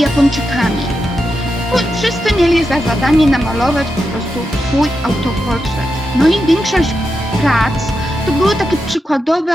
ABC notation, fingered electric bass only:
X:1
M:4/4
L:1/8
Q:1/4=107
K:Dm
V:1 name="Fingered electric bass" clef=bass
B,,,2 F,,,2 B,,,4 | _E,,,2 B,,,2 E,,,4 | C,,2 G,,,2 C,,4 | D,,,2 A,,,2 D,,,4 |]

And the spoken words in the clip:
Japończykami. Wszyscy mieli za zadanie namalować po prostu swój autoportret. No i większość prac to były takie przykładowe